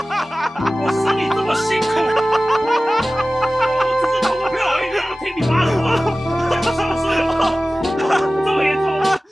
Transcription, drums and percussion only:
0.61 brush sweep
1.81 brush sweep, snare, hi-hat pedal
3.01 brush sweep, snare
4.22 brush sweep, snare, hi-hat pedal
5.42 brush sweep, snare
6.62 brush sweep, snare, hi-hat pedal
7.43 snare
7.83 brush sweep, snare
9.04 brush sweep, snare, hi-hat pedal

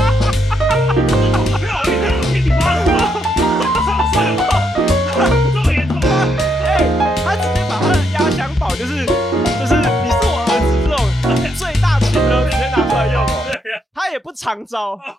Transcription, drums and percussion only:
0.20 snare
0.33 hi-hat pedal, ride
0.71 ride
1.08 hi-hat pedal, ride
1.34 ride
1.46 ride
1.84 hi-hat pedal, ride
2.09 kick, ride
2.22 snare, ride
2.48 kick
2.61 hi-hat pedal, ride
2.86 kick, ride
2.99 ride
3.24 ride
3.37 hi-hat pedal, ride
3.62 ride
3.75 ride
4.13 hi-hat pedal, ride
4.38 ride
4.50 ride
4.88 hi-hat pedal, ride
5.13 ride
5.26 ride
5.63 hi-hat pedal
5.77 mid tom
5.90 mid tom
6.02 kick, crash
6.39 hi-hat pedal, ride
6.65 ride
6.79 ride
7.16 hi-hat pedal, ride
7.42 ride
7.55 ride
7.68 snare
7.81 snare
7.94 hi-hat pedal, ride
8.19 snare, ride
8.31 ride
8.57 kick
8.69 hi-hat pedal, ride
9.08 ride
9.46 snare, hi-hat pedal, ride
9.71 kick
9.83 ride
10.22 hi-hat pedal, ride
10.47 snare, ride
10.86 kick
10.97 hi-hat pedal, ride
11.23 ride
11.36 ride
11.62 ride
11.75 hi-hat pedal, ride
12.01 snare, ride
12.14 ride
12.51 hi-hat pedal, ride
12.90 ride
13.28 hi-hat pedal, ride

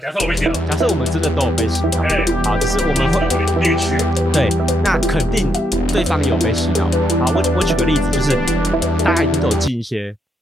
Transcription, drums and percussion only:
0.20 closed hi-hat
0.37 closed hi-hat
0.54 closed hi-hat
0.72 closed hi-hat
0.89 closed hi-hat
1.06 closed hi-hat
1.23 closed hi-hat
1.41 closed hi-hat
1.58 closed hi-hat
1.75 closed hi-hat
1.92 closed hi-hat
2.10 closed hi-hat
2.27 closed hi-hat
2.44 closed hi-hat
2.61 closed hi-hat
2.79 closed hi-hat
2.96 closed hi-hat
3.13 closed hi-hat
3.30 closed hi-hat
3.48 closed hi-hat
3.65 closed hi-hat
3.82 closed hi-hat
3.99 closed hi-hat
4.17 closed hi-hat
4.34 closed hi-hat
4.51 closed hi-hat
4.68 closed hi-hat
4.86 closed hi-hat
5.03 closed hi-hat
5.20 closed hi-hat
5.37 closed hi-hat
5.55 closed hi-hat
5.72 closed hi-hat
5.89 closed hi-hat
6.06 closed hi-hat
6.23 closed hi-hat
6.41 closed hi-hat
6.58 closed hi-hat
6.75 closed hi-hat
6.92 closed hi-hat
7.10 closed hi-hat
7.27 closed hi-hat
7.44 closed hi-hat
7.61 closed hi-hat
7.79 closed hi-hat
7.96 closed hi-hat
8.13 closed hi-hat
8.30 closed hi-hat
8.48 closed hi-hat
8.65 closed hi-hat
8.82 closed hi-hat
8.99 closed hi-hat
9.17 closed hi-hat
9.34 closed hi-hat
9.51 closed hi-hat

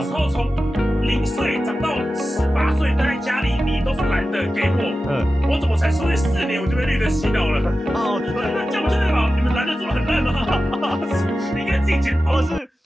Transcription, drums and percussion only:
0.19 high conga
0.36 low conga
0.57 high conga
0.76 muted conga, low conga
1.16 muted conga
1.40 high conga
1.57 muted conga
1.80 low conga
1.96 muted conga, high conga
3.00 high conga
3.18 muted conga
3.42 high conga
3.60 muted conga, low conga
3.81 high conga
3.99 muted conga, low conga
4.40 muted conga
4.64 high conga
4.81 muted conga
5.04 low conga
5.20 muted conga, high conga
5.61 muted conga
6.04 muted conga
6.25 high conga
6.42 muted conga
6.67 high conga
6.83 muted conga, low conga
7.04 high conga
7.23 muted conga, low conga
7.88 high conga
8.05 muted conga
8.28 low conga
8.44 muted conga, high conga
9.28 muted conga
9.49 high conga
9.91 high conga
10.09 muted conga, low conga
10.29 high conga
10.48 muted conga, low conga
10.88 muted conga
11.13 high conga
11.31 muted conga
11.53 low conga
11.69 high conga
12.11 muted conga
12.53 muted conga

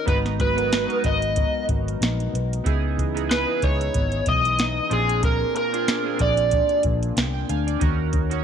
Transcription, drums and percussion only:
0.07 kick, closed hi-hat
0.26 snare, closed hi-hat
0.40 kick, closed hi-hat
0.58 closed hi-hat
0.72 snare, closed hi-hat
0.90 closed hi-hat
1.04 kick, closed hi-hat
1.22 closed hi-hat
1.36 kick, closed hi-hat
1.69 kick, closed hi-hat
1.88 closed hi-hat
2.02 snare, closed hi-hat
2.20 closed hi-hat
2.35 closed hi-hat
2.53 closed hi-hat
2.66 kick, closed hi-hat
2.98 kick, closed hi-hat
3.17 closed hi-hat
3.31 snare, closed hi-hat
3.62 kick, closed hi-hat
3.81 closed hi-hat
3.94 kick, closed hi-hat
4.12 closed hi-hat
4.26 kick, closed hi-hat
4.45 closed hi-hat
4.59 snare, closed hi-hat
4.91 closed hi-hat
5.09 closed hi-hat
5.23 kick, closed hi-hat
5.56 closed hi-hat
5.74 closed hi-hat
5.88 snare, closed hi-hat
6.19 kick, closed hi-hat
6.37 closed hi-hat
6.51 kick, closed hi-hat
6.69 closed hi-hat
6.83 kick, closed hi-hat
7.03 closed hi-hat
7.17 snare, closed hi-hat
7.49 closed hi-hat
7.68 closed hi-hat
7.81 kick, closed hi-hat
8.13 kick, closed hi-hat
8.31 closed hi-hat

